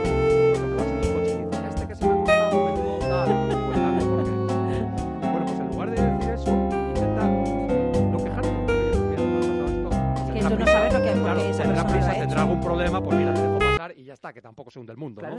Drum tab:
HH |xxxxxxxx|xxxxxxxx|xxxxxxxx|xxxxxxxx|
SD |r-r---r-|-r--r---|r-r---r-|-r--r---|
BD |o---o--o|o--oo---|o--oo---|o--oo---|

HH |xxxxxxxx|xxxxxxxx|xxxxxxxx|
SD |r-r---r-|-r--r---|r-r---r-|
BD |o--oo--o|o--oo---|o--oo---|